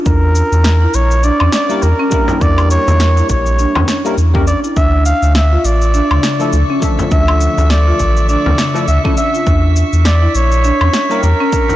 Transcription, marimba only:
0.06 0.22 D4 medium
0.82 0.94 E4 medium
1.24 1.40 D4 medium
1.41 1.98 C#4 medium
2.00 2.11 C#4 loud
2.12 2.28 D4 medium
2.29 2.36 E4 medium
2.41 2.57 D4 medium
3.17 3.29 E4 medium
3.59 3.75 D4 medium
3.76 4.33 C#4 medium
4.35 4.46 C#4 loud
4.48 4.63 D4 medium
4.64 4.71 E4 medium
4.76 4.93 D4 medium
5.52 5.64 F4 medium
5.94 6.10 D4 medium
6.11 6.68 C#3 medium
6.70 6.81 C#4 loud
7.00 7.07 F4 medium
7.12 7.28 D4 medium
7.88 7.99 F4 medium
8.29 8.45 D4 medium
8.46 9.03 C#3 medium
9.05 9.16 C#4 loud
9.18 9.34 D4 medium
9.34 9.42 F4 medium
9.47 9.63 D4 medium
10.22 10.34 E4 medium
10.64 10.81 D4 medium
10.81 11.39 C#4 medium
11.40 11.52 C#4 loud
11.70 11.76 E4 medium

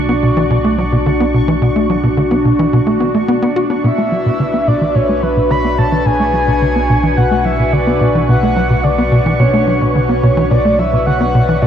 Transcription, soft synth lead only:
3.84 4.69 E5 loud
4.68 4.97 D5 loud
4.95 5.24 C#5 loud
5.23 5.52 B4 loud
5.50 5.78 B5 loud
5.78 6.07 A5 loud
6.06 7.19 G#5 loud
7.17 7.46 F#5 loud
7.45 7.74 E5 loud
7.73 8.15 D5 loud
8.28 8.85 F#5 loud
8.83 9.39 D5 loud
9.40 9.91 C#5 loud
9.95 10.52 C#5 medium
10.50 10.80 D5 loud
10.79 11.06 E5 medium
11.06 11.63 F#5 loud
11.62 11.67 D5 medium

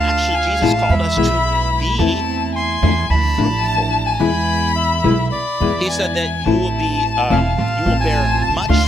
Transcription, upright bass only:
0.00 0.58 D2 loud
0.62 0.85 A1 loud
0.89 1.13 E2 loud
1.17 1.95 B1 loud
1.99 2.78 E2 loud
2.83 3.06 E2 loud
3.10 3.33 D2 loud
3.38 4.16 A1 loud
4.20 5.00 E2 loud
5.04 5.28 B1 loud
5.61 6.42 E2 loud
6.46 7.26 A1 loud
7.30 7.54 E1 loud
7.58 7.82 A1 loud
7.86 8.48 A1 loud
8.48 8.54 B1 medium
8.55 8.61 C2 medium
8.62 8.69 C#2 medium
8.69 8.87 D2 loud

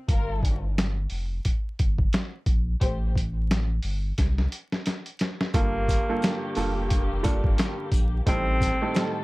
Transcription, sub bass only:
0.09 1.07 G1 loud
1.11 1.40 F1 medium
1.80 2.08 G1 medium
2.46 2.75 A#1 medium
2.82 3.80 A1 loud
3.84 4.12 G1 loud
4.18 4.47 C2 loud
5.54 6.00 G1 loud
6.57 7.40 F1 loud
7.44 7.56 G1 medium
7.92 8.21 A#1 medium
8.27 8.72 A1 loud

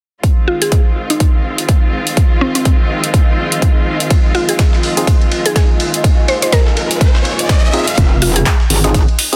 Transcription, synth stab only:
4.97 5.06 C4 medium
4.97 5.06 D#4 medium
4.97 5.06 F4 medium
4.97 5.06 G#4 loud
7.73 7.86 C4 medium
7.73 7.86 D#4 medium
7.73 7.86 F4 medium
7.73 7.86 G#4 loud
8.84 8.93 C4 medium
8.84 8.93 D#4 medium
8.84 8.93 F4 medium
8.84 8.93 G#4 loud
9.32 9.36 D#4 medium

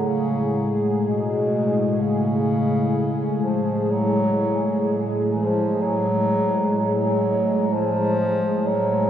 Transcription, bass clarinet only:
0.07 0.77 C#3 medium
1.06 2.02 B2 medium
2.00 3.45 C#3 medium
3.44 3.93 F3 medium
3.91 5.07 F#3 medium
5.36 5.84 F3 medium
5.82 6.77 F#3 loud
6.77 7.75 F#3 medium
7.73 8.68 F3 loud
8.67 9.10 F#3 medium

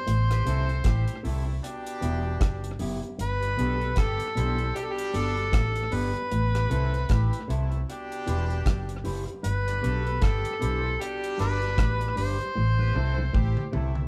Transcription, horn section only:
0.30 0.43 B3 medium
0.30 0.43 G4 medium
0.30 0.43 B4 medium
0.46 0.77 E3 medium
0.46 0.77 C4 medium
0.46 0.77 A4 medium
0.85 1.16 G3 medium
0.85 1.16 E4 medium
0.85 1.16 G4 medium
1.23 1.55 C3 medium
1.23 1.55 A3 medium
1.23 1.55 E4 medium
1.62 2.76 B2 loud
1.62 2.76 D4 loud
1.62 2.76 G4 loud
3.40 3.54 G3 medium
3.40 3.54 D4 medium
3.40 3.54 B4 medium
3.58 3.90 A3 medium
3.58 3.89 F#4 medium
3.58 3.89 A4 medium
3.97 4.28 D3 medium
3.97 4.28 B3 medium
3.97 4.29 G4 medium
4.36 4.68 E3 medium
4.36 4.67 E4 loud
4.36 4.68 C5 medium
4.75 5.89 B2 loud
4.75 5.88 G3 loud
4.75 5.89 D4 loud
6.54 6.68 B3 medium
6.54 6.67 G4 medium
6.54 6.67 B4 medium
6.69 7.01 E3 medium
6.69 7.01 C4 medium
6.69 7.01 A4 medium
7.09 7.41 G3 medium
7.09 7.41 E4 medium
7.09 7.41 G4 medium
7.49 7.80 C3 medium
7.49 7.80 A3 medium
7.49 7.80 E4 medium
7.89 9.02 B2 loud
7.89 9.02 D4 loud
7.89 9.02 G4 loud
9.66 9.80 G3 medium
9.66 9.79 D4 medium
9.66 9.80 B4 medium
9.83 10.15 A3 medium
9.83 10.14 F#4 medium
9.83 10.14 A4 loud
10.22 10.53 D3 medium
10.22 10.53 B3 medium
10.22 10.53 G4 medium
10.62 10.93 E3 medium
10.62 10.93 E4 medium
10.62 10.93 C5 medium
11.01 12.14 B2 loud
11.01 12.14 G3 loud
11.01 12.13 D4 loud
12.78 12.92 B3 medium
12.78 12.92 G4 medium
12.78 12.92 B4 medium
12.95 13.26 E3 medium
12.95 13.26 C4 medium
12.95 13.26 A4 loud
13.34 13.66 G3 medium
13.34 13.65 E4 medium
13.34 13.66 G4 medium
13.73 14.04 C3 medium
13.73 14.04 A3 medium
13.73 14.04 E4 medium

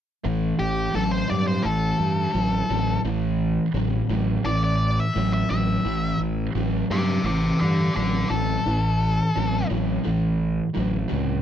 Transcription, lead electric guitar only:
0.59 0.94 G4 medium
0.95 1.11 A4 medium
1.11 1.30 C5 medium
1.30 1.47 D5 medium
1.48 1.65 C5 medium
1.63 3.00 A4 medium
4.46 4.63 D5 medium
4.64 4.98 D5 medium
5.00 5.32 E5 medium
5.34 5.49 E5 medium
5.51 6.18 E5 medium
6.91 7.25 C5 medium
6.91 7.25 E5 medium
7.26 7.58 C5 medium
7.26 7.60 E5 medium
7.60 7.93 A4 medium
7.60 7.95 D5 medium
7.95 8.28 A4 medium
7.95 8.30 D5 medium
8.30 9.67 A4 medium

